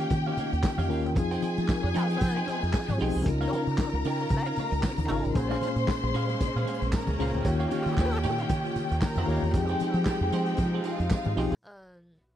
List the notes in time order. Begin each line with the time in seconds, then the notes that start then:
Already playing: D#3 A#3 C#4 F4 G4 G5
0.00 D#4 G4 C#5 F5
0.10 D#3, muted clean electric guitar stroke, kick, closed hi-hat, tambourine, muted conga, low conga
0.26 D#4 G4 C#5 F5
0.37 D#4 G4 C#5 F5, closed hi-hat, tambourine, muted conga, low conga
0.53 D#2, muted clean electric guitar stroke, closed hi-hat
0.63 muted clean electric guitar stroke, kick, snare, clap, tambourine, high conga
0.77 F2 D#4 G4 C#5 F5, closed hi-hat, tambourine, high conga
0.88 D#2 D#3 A#3 C#4 D#4 F4 G4 A#4 C#5, open hi-hat
0.92 F5
1.05 E2, muted clean electric guitar stroke, closed hi-hat
1.15 F2 F3 C4 D#4 F4 G#4 G#5, muted clean electric guitar stroke, kick, closed hi-hat, tambourine, muted conga
1.31 D#4 G#4 C5 G5, closed hi-hat, tambourine
1.42 D#4 G#4 C5 G5, closed hi-hat, tambourine, muted conga
1.57 F3, muted clean electric guitar stroke, closed hi-hat, tambourine
1.68 muted clean electric guitar stroke, kick, snare, clap, tambourine, high conga
1.83 F2, muted clean electric guitar stroke
1.95 F3 D#4 G#4 C5 G5, closed hi-hat, tambourine
2.09 D#4 G#4 C5 G5, closed hi-hat
2.21 F3, muted clean electric guitar stroke, kick, closed hi-hat, tambourine, muted conga, low conga
2.36 D#4 G#4 C5 G5, closed hi-hat
2.47 D#4 G#4 C5 G5, closed hi-hat, tambourine, muted conga
2.62 F2, muted clean electric guitar stroke, closed hi-hat, tambourine
2.73 muted clean electric guitar stroke, kick, snare, clap, tambourine, high conga
2.88 G#2, muted clean electric guitar stroke, tambourine, high conga
2.97 F3 C4 D#4 G4 G#4, snare, open hi-hat
3.02 B1 G#4 C5 G5
3.15 C2 D#4 G#4 C5 G#5, closed hi-hat
3.22 C#2 C#3 C#4 D#4 F4 A#4, kick, closed hi-hat, muted conga
3.27 A#4 A#5, muted clean electric guitar stroke, tambourine
3.41 D#4 A#4 C#5 F5, closed hi-hat, tambourine
3.53 D#4 A#4 C#5 F5, closed hi-hat, tambourine, muted conga
3.67 C#3, muted clean electric guitar stroke, closed hi-hat, tambourine
3.78 muted clean electric guitar stroke, kick, snare, clap, tambourine, high conga
3.93 C#2, muted clean electric guitar stroke
4.04 C#3 D#4 A#4 C#5 G5, open hi-hat, tambourine
4.18 A#4 C#5 F5, closed hi-hat
4.22 D#4
4.29 C#3, muted clean electric guitar stroke, kick, closed hi-hat, tambourine, muted conga, low conga
4.45 D#4 A#4 C#5 F5, closed hi-hat
4.56 D#4 A#4 C#5 F5, closed hi-hat, tambourine, muted conga, low conga
4.72 C#2, muted clean electric guitar stroke, closed hi-hat, tambourine
4.83 muted clean electric guitar stroke, kick, snare, clap, tambourine, high conga
4.98 D#2, muted clean electric guitar stroke, closed hi-hat, tambourine, high conga
5.09 G#1 C#3 C#4 D#4 F4 A#4 C#5 F5, snare, open hi-hat
5.24 A1, muted clean electric guitar stroke, closed hi-hat, tambourine
5.34 A#1 A#2 G#3 A#3 C#4 G#4 C5 C6, muted clean electric guitar stroke, kick, closed hi-hat, tambourine, muted conga
5.51 C#4 G#4 C5 F5, tambourine
5.62 C#4 G#4 C5 F5, closed hi-hat, tambourine, muted conga
5.76 A#2, muted clean electric guitar stroke, closed hi-hat, tambourine
5.88 muted clean electric guitar stroke, kick, snare, clap, tambourine, high conga
6.03 A#1, muted clean electric guitar stroke
6.14 A#2 C#4 G#4 C5 F5, closed hi-hat, tambourine
6.29 C#4 G#4 C5 F5, closed hi-hat
6.40 muted clean electric guitar stroke, kick, closed hi-hat, tambourine, muted conga, low conga
6.56 A#2 C#4 G#4 C5 F5, closed hi-hat
6.65 C#4 G#4 C5 F5, closed hi-hat, tambourine, muted conga
6.81 A#1, muted clean electric guitar stroke, closed hi-hat, tambourine
6.92 A#4 A#5, muted clean electric guitar stroke, kick, snare, clap, tambourine, high conga
7.07 C#2, muted clean electric guitar stroke, closed hi-hat, tambourine, high conga
7.18 C#2 A#2 A#3 C#4 G#4 C5, snare, open hi-hat
7.22 F5
7.34 D2 C#4 G#4 C5 G5, closed hi-hat
7.44 D#2 D#3 A#3 F4 G4 C#5 G5, muted clean electric guitar stroke, kick, closed hi-hat, tambourine, muted conga
7.60 D#4 G4 C#5 F5, closed hi-hat, tambourine
7.71 D#4 G4 C#5 F5, closed hi-hat, tambourine, muted conga
7.85 D#3, closed hi-hat, tambourine
7.97 D#2, muted clean electric guitar stroke, kick, snare, clap, tambourine, high conga
8.11 muted clean electric guitar stroke, closed hi-hat
8.23 A#2 D#4 G4 C#5 G5, closed hi-hat, tambourine
8.38 D#4 G4 C#5 F5, closed hi-hat
8.49 D#3, muted clean electric guitar stroke, kick, closed hi-hat, tambourine, muted conga, low conga
8.64 muted clean electric guitar stroke, closed hi-hat
8.76 closed hi-hat, tambourine, muted conga, low conga
8.89 D#2, muted clean electric guitar stroke, closed hi-hat, tambourine
9.01 A#4 A#5, muted clean electric guitar stroke, kick, snare, clap, tambourine, high conga
9.16 F2 D#4 G4 C#5 F5, tambourine, high conga
9.26 D#2 D#3 A#3 D#4 F4 G4 C#5, open hi-hat
9.30 C#5 F5
9.42 E2, muted clean electric guitar stroke, closed hi-hat
9.53 F2 F3 G#3 C4 D#4 G4 G#4 G5, muted clean electric guitar stroke, kick, closed hi-hat, tambourine, muted conga
9.68 D#4 G#4 C5 G5, closed hi-hat, tambourine
9.80 D#4 G#4 C5 G5, closed hi-hat, tambourine, muted conga
9.93 F3, muted clean electric guitar stroke, closed hi-hat, tambourine
10.05 muted clean electric guitar stroke, kick, snare, clap, tambourine, high conga
10.21 F2, muted clean electric guitar stroke
10.32 F3 D#4 G#4 C5 G5, closed hi-hat, tambourine
10.46 D#4 G#4 C5 G5, closed hi-hat
10.57 F3, muted clean electric guitar stroke, kick, closed hi-hat, tambourine, muted conga, low conga
10.73 D#4 G#4 C5 G5
10.84 D#4 F4 G#4 C5 F5 G5, closed hi-hat, tambourine
10.98 F2, muted clean electric guitar stroke, closed hi-hat, tambourine
11.10 muted clean electric guitar stroke, kick, snare, clap, tambourine, high conga
11.24 G#2, muted clean electric guitar stroke, closed hi-hat, tambourine, high conga
11.36 B1 F3 C4 D#4 G4 G#4 C5 G5, snare, open hi-hat
11.51 C2 C5 G#5, closed hi-hat